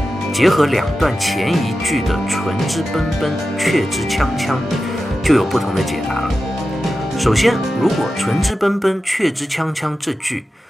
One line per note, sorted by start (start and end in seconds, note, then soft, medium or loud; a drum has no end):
0.00 0.70 G1 loud
0.00 0.21 G2 medium
0.00 2.06 G2 medium
0.00 0.83 D3 medium
0.00 2.99 D#3 medium
0.00 0.21 G3 medium
0.00 0.30 G3 medium
0.00 1.47 G3 medium
0.00 0.31 A#3 soft
0.00 0.47 A#3 medium
0.00 0.31 D4 medium
0.00 0.73 D4 medium
0.00 1.00 G4 medium
0.21 2.69 G2 medium
0.21 2.33 G3 medium
0.21 0.49 C5 medium
0.21 ride medium
0.21 maracas medium
0.35 maracas soft
0.47 1.53 A#3 medium
0.47 0.61 A#4 medium
0.47 snare loud
0.47 ride medium
0.47 maracas medium
0.73 1.23 G2 loud
0.73 1.27 D4 medium
0.73 0.99 A4 medium
0.73 ride medium
0.73 maracas medium
0.83 3.31 D3 medium
0.87 kick medium
1.00 1.80 G4 medium
1.00 1.28 G4 medium
1.00 kick loud
1.00 ride medium
1.00 maracas medium
1.27 1.76 G2 loud
1.27 2.85 D4 medium
1.27 1.82 A4 medium
1.27 ride medium
1.27 maracas medium
1.47 2.09 G3 medium
1.53 2.58 A#3 medium
1.53 snare loud
1.53 ride medium
1.53 maracas medium
1.80 2.04 D2 medium
1.80 3.12 G4 medium
1.80 2.08 A#4 medium
1.80 snare soft
1.80 ride medium
2.03 2.82 G1 medium
2.03 3.39 G2 medium
2.03 4.13 G3 medium
2.03 4.13 A#3 soft
2.03 4.13 D4 medium
2.03 2.30 G4 medium
2.03 kick loud
2.03 ride medium
2.08 3.97 G3 medium
2.08 maracas medium
2.32 4.45 G3 medium
2.32 2.44 A4 medium
2.32 ride medium
2.32 maracas medium
2.48 maracas soft
2.59 3.65 A#3 medium
2.59 3.09 A#4 medium
2.59 snare loud
2.59 ride medium
2.59 maracas medium
2.69 5.18 G2 medium
2.86 3.35 G2 loud
2.86 3.38 D4 medium
2.86 ride medium
2.86 maracas medium
2.99 kick medium
3.12 3.92 G4 medium
3.12 kick medium
3.12 ride medium
3.12 maracas medium
3.32 8.51 D3 medium
3.38 3.88 G2 medium
3.38 4.72 D4 medium
3.38 ride medium
3.38 maracas medium
3.66 4.70 A#3 medium
3.66 snare loud
3.66 ride loud
3.66 maracas medium
3.92 4.17 D2 medium
3.92 5.24 G4 medium
3.92 ride medium
3.92 maracas medium
3.97 4.59 G3 medium
4.18 4.94 G1 loud
4.18 5.51 G2 medium
4.18 4.55 G3 soft
4.18 4.55 A#3 soft
4.18 4.55 D4 medium
4.18 kick loud
4.18 ride medium
4.18 maracas medium
4.44 6.57 G3 medium
4.44 ride medium
4.44 maracas medium
4.49 4.75 G4 medium
4.59 6.46 G3 medium
4.71 5.77 A#3 medium
4.71 snare loud
4.71 ride medium
4.71 maracas medium
4.75 4.87 A#4 medium
4.85 5.00 A4 medium
4.85 snare soft
4.98 5.47 G2 medium
4.98 5.51 D4 medium
4.98 5.27 C5 medium
4.98 ride medium
4.98 maracas loud
5.11 kick medium
5.11 maracas soft
5.19 7.73 G2 medium
5.24 6.04 G4 medium
5.24 5.39 A#4 medium
5.24 kick medium
5.24 ride medium
5.24 maracas medium
5.39 5.45 D#5 medium
5.50 5.76 G2 medium
5.50 6.31 D4 medium
5.50 5.80 D5 medium
5.50 ride medium
5.50 maracas loud
5.67 maracas soft
5.77 6.02 D2 medium
5.77 6.31 A#3 medium
5.77 5.92 C5 medium
5.77 snare loud
5.77 ride medium
5.77 maracas medium
5.92 6.04 D5 loud
6.03 6.29 C2 medium
6.03 7.35 G4 medium
6.03 6.33 A#4 medium
6.03 ride medium
6.20 maracas soft
6.30 7.06 C2 medium
6.30 8.43 C3 medium
6.30 6.43 C5 medium
6.30 kick loud
6.30 ride medium
6.30 maracas medium
6.45 7.08 G3 medium
6.45 6.51 A#4 medium
6.57 7.90 D#3 medium
6.57 7.00 C5 loud
6.57 ride medium
6.57 maracas medium
6.74 maracas soft
6.84 7.89 G3 medium
6.84 snare medium
6.84 ride medium
6.84 maracas medium
6.99 7.12 A4 medium
6.99 snare soft
7.08 8.51 G3 medium
7.08 7.63 C4 medium
7.08 ride medium
7.08 maracas medium
7.12 7.60 C3 medium
7.12 7.87 G3 soft
7.12 7.87 C4 soft
7.12 7.88 D#4 medium
7.12 7.26 A#4 medium
7.24 kick medium
7.36 8.15 G4 medium
7.36 7.51 G4 medium
7.36 kick loud
7.36 ride medium
7.36 maracas medium
7.54 8.27 A4 medium
7.63 8.12 C3 medium
7.63 8.51 C4 medium
7.63 ride medium
7.63 maracas medium
7.73 8.51 G2 medium
7.89 8.51 G3 medium
7.89 snare loud
7.89 ride loud
7.89 maracas medium
8.15 8.40 G2 medium
8.15 8.51 G4 medium
8.15 ride medium
8.15 maracas medium
8.42 8.51 C2 loud
8.42 8.51 C3 medium
8.42 kick loud
8.42 ride loud
8.42 maracas medium